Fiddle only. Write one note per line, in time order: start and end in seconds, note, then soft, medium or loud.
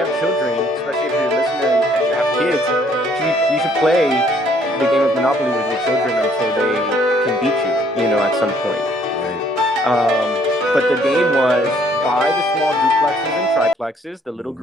0.03 0.72 D5 medium
0.93 1.09 E5 medium
1.11 1.28 D5 medium
1.28 1.47 E5 medium
1.46 1.64 F#5 medium
1.63 1.80 E5 medium
1.80 1.97 E5 medium
1.99 2.13 D5 medium
2.14 2.48 D5 medium
2.50 2.70 D5 medium
2.69 2.82 B4 medium
2.92 3.05 B4 medium
3.03 3.23 F#5 medium
3.21 3.59 E5 loud
3.58 3.76 G5 medium
3.74 3.94 F#5 medium
3.92 4.12 E5 medium
4.11 4.27 G5 medium
4.28 4.45 F#5 medium
4.46 4.67 E5 medium
4.65 4.81 D5 medium
4.82 5.03 C#5 medium
5.01 5.17 D5 medium
5.18 5.35 E5 medium
5.34 5.72 D5 medium
5.71 5.88 F#5 medium
5.87 6.06 E5 medium
6.07 6.41 E5 medium
6.40 6.60 D5 medium
6.59 6.78 B4 medium
6.76 6.91 D5 medium
6.92 7.46 B4 medium
7.45 7.66 E5 medium
7.65 7.81 F#5 medium
7.98 8.16 E5 medium
8.18 8.32 E5 medium
8.33 8.49 C#5 medium
8.49 9.18 D5 medium
9.57 9.74 A5 loud
9.75 9.90 F#5 medium
9.91 10.07 F#5 medium
10.11 10.43 D5 medium
10.48 10.62 D5 medium
10.63 10.80 B4 medium
10.81 10.96 B4 medium
10.99 11.16 C#5 medium
11.15 11.33 B4 medium
11.34 11.49 B4 medium
11.51 11.66 C#5 medium
11.68 12.01 D5 medium
12.04 12.11 F#5 medium
12.20 12.54 G5 medium
12.56 12.73 G5 medium
12.72 13.07 A5 medium
13.08 13.25 F#5 medium
13.24 13.59 E5 medium
13.60 13.73 E5 medium